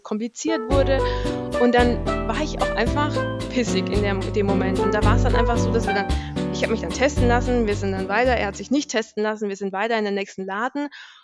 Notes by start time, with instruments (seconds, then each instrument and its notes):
0.47 steel pan A4
0.70 upright bass G1, nylon-string guitar G3 B3 D4 F#4, kick, cross-stick, snare, shaker
0.98 steel pan B4, snare, shaker
1.24 upright bass B1, nylon-string guitar B3 D4 F#4, snare, shaker
1.52 steel pan D5, kick, snare, shaker
1.77 upright bass E1, nylon-string guitar E3 A3 D4 G4, kick, cross-stick, snare, shaker
2.05 nylon-string guitar A3 D4 G4, steel pan E5, snare, shaker
2.33 snare
2.59 steel pan D5, kick, cross-stick, snare, shaker
2.86 upright bass A1, nylon-string guitar A2 G3 C4 E4, kick, snare, shaker
3.13 steel pan C5, snare, shaker
3.40 upright bass A1, cross-stick, snare, shaker
3.67 nylon-string guitar F#3 A#3 C4, kick, snare, shaker
3.93 upright bass G#1, nylon-string guitar G#2, kick, snare, shaker
4.21 cross-stick, snare, shaker
4.48 nylon-string guitar F#3 A#3 C4, snare
4.75 steel pan A4, kick, snare, shaker
5.02 upright bass G1, nylon-string guitar G2 F#3 B3 D4, kick, cross-stick, snare, shaker
5.28 snare, shaker
5.33 steel pan B4
5.54 upright bass G1, nylon-string guitar F#3 B3 D4, snare, shaker
5.82 kick, snare, shaker
5.88 steel pan G5
6.09 upright bass D2, nylon-string guitar D3, kick, cross-stick, snare, shaker
6.36 nylon-string guitar F#3 B3 D4, snare, shaker
6.62 snare, shaker
6.89 kick, cross-stick, snare, shaker
7.16 upright bass G1, nylon-string guitar G2 F#3 B3 D4, kick, snare, shaker
7.44 snare, shaker
7.70 upright bass G1, cross-stick, snare, shaker
7.96 nylon-string guitar F#3 B3 D4, kick, snare, shaker
8.24 upright bass D2, nylon-string guitar D3, kick, snare, shaker
8.52 cross-stick, snare, shaker
8.77 nylon-string guitar F#3 B3 D4, snare, shaker
9.05 kick, snare, shaker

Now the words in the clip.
kompliziert wurde. Und dann war ich auch einfach pissig in der, dem Moment. Und da war es dann einfach so, dass wir dann, ich habe mich dann testen lassen, wir sind dann weiter, er hat sich nicht testen lassen, wir sind weiter in den nächsten Laden.